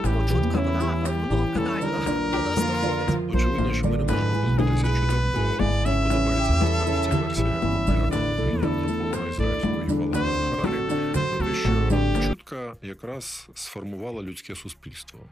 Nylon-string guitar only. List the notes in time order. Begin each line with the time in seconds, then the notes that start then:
0.03 E3 G3 C#4 E4
0.28 G3 C#4 E4
0.54 E3 G3 C#4 E4
0.80 G3 C#4 E4
1.05 muted nylon-string guitar stroke
1.31 G3 C#4 E4
1.56 E3 G3 C#4 E4
2.07 D3 A#3 D4 F4
2.32 A#3 D4 F4
2.57 D3 A#3 D4 F4
2.82 A#3 D4 F4
3.07 muted nylon-string guitar stroke
3.32 A#3 D4 F4
3.57 D3 A#3 D4 F4
4.08 D3 G#3 B3 E4 G#4
4.33 B3 E4 G#4
4.58 D3 G#3 B3 E4 G#4
4.83 B3 E4 G#4
5.09 muted nylon-string guitar stroke
5.34 B3 E4 G#4
5.59 D3 G#3 B3 E4 G#4
6.09 E3 G3 C#4 E4
6.35 G3 C#4 E4
6.60 E3 G3 C#4 E4
6.86 G3 C#4 E4
7.11 muted nylon-string guitar stroke
7.36 G3 C#4 E4
7.62 E3 G3 C#4 E4
8.12 D3 A3 D4 E4
8.37 A3 D4 E4
8.62 D3 A3 D4 E4
8.87 A3 D4 E4
9.12 muted nylon-string guitar stroke
9.38 A3 D4 E4
9.63 D3 A3 D4 E4
10.13 D3 A3 C4 F#4
10.38 A3 C4 F#4
10.63 D3 A3 C4 F#4
10.89 A3 C4 F#4
11.14 muted nylon-string guitar stroke
11.39 A3 C4 F#4
11.64 D3 A3 C4 F#4
12.14 D3 F3 A#3 D4 G4